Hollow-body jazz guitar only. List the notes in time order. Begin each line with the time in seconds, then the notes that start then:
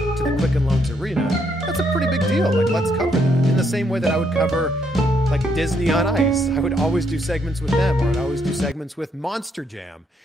1.16 G#3 C4 D4
3.13 F3 A3 D#4 G4
4.07 D#5
4.36 C#5
4.53 D5
4.83 C5
4.98 A4
5.27 G#4
5.45 G4
5.73 F4
5.89 D#4
6.18 C#4
7.73 A#4
8.02 F4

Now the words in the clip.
to the Quicken Loans Arena, that's a pretty big deal. Like, let's cover that in the same way that I would cover like Disney on Ice. I would always do segments with them, or I'd always do segments with Monster Jam.